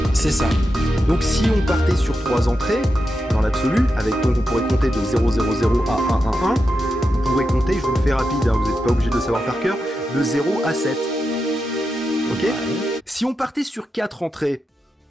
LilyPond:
<<
  \new Staff \with { instrumentName = "Grand piano" } { \time 4/4 \key ees \major \tempo 4 = 129 ees'''8 r16 ees'''16 r8 ees'''8. ees'''8. g'''8 f'''8 | ees'''8 r16 ees'''16 r8 ees'''8. ees'''8. ees'''8 ees'''8 | ees'''8 r16 ees'''16 r8 ees'''8. ees'''8. ees'''8 ees'''8 | c'''8 r16 c'''16 r8 c'''8. c'''8. c'''8 c'''8 |
c'''8 r16 c'''16 r8 c'''8. c'''8. ees'''8 d'''8 | ees'''1~ | ees'''1 | }
  \new Staff \with { instrumentName = "Supersaw synth" } { \time 4/4 \key ees \major <bes ees' g' bes'>8 r16 <bes ees' g' bes' ees''>16 r8 <bes ees' g' bes' ees''>8. <bes ees' g' bes' ees''>8. <bes ees' g' bes' g''>8 <bes ees' g' bes' f''>8 | <c' ees' g' c'' ees''>8 r16 <c' ees' g' c'' ees''>16 r8 <c' ees' g' c'' ees''>8. <c' ees' g' c'' ees''>8. <c' ees' g' c''>8 <c' ees' g' c'' ees''>8 | <c' ees' g' c''>8 r16 <c' ees' g' c'' ees''>16 r8 <c' ees' g' c'' ees''>8. <c' ees' g' c'' ees''>8. <c' ees' g' c''>8 <c' ees' g' c'' ees''>8 | <c' f' g' aes' c''>8 r16 <c' f' g' aes' c''>16 r8 <c' f' g' aes' c''>8. <c' f' g' aes' c''>8. <c' f' g' aes' c''>8 <c' f' g' aes' c''>8 |
<g' aes' c''>8 r16 <c' f' g' aes' c''>16 r8 <c' f' g' aes' c''>8. <c' f' g' aes' c''>8. <c' g' ees''>8 <c' f' g' aes' d''>8 | <bes ees' g' bes' ees''>1~ | <bes ees' g' bes' ees''>1 | }
  \new Staff \with { instrumentName = "Detuned saw bass" } { \clef bass \time 4/4 \key ees \major ees,,8. ees,,8. ees,,8. ees,,8. ees,8 ees,8 | r1 | r1 | r1 |
r1 | r1 | r1 | }
  \new DrumStaff \with { instrumentName = "Drums" } \drummode { \time 4/4 <hh bd>16 hh16 hho16 hh16 <hh bd sn>16 hh16 hho16 hh16 <hh bd>16 hh16 hho16 hh16 <hh bd sn>16 hh16 hho16 hh16 | <hh bd>16 hh16 hho16 hho16 <hh bd>16 hh16 hho16 hh16 <hh bd>16 hh16 hho16 hh16 <hh bd>16 hh16 hho16 hh16 | <hh bd>16 hh16 hho16 hh16 <hh bd>16 hh16 hho16 hh16 <hh bd>16 hh16 hho16 hh16 <hh bd>16 hh16 hho16 hh16 | <hh bd>16 hh16 hho16 hho16 <hh bd>16 hh16 hho16 hh16 <hh bd>16 hh16 hho16 hh16 <hh bd>16 hh16 hho16 hh16 |
<hh bd>16 hh16 hho16 hh16 <hh bd>16 hh16 hho16 hho16 <hh bd>16 hh16 hho16 hh16 <hh bd>16 hh16 hho16 hh16 | r4 r4 r4 r4 | r4 r4 r4 r4 | }
>>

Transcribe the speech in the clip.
C'est ça. Donc si on partait sur trois entrées, dans l'absolu, avec donc on pourrait compter de 000 à 111, on pourrait compter, je vous le fais rapide, hein, vous n'êtes pas obligé de le savoir par cœur, de 0 à 7. Ok Ouais. Si on partait sur quatre entrées,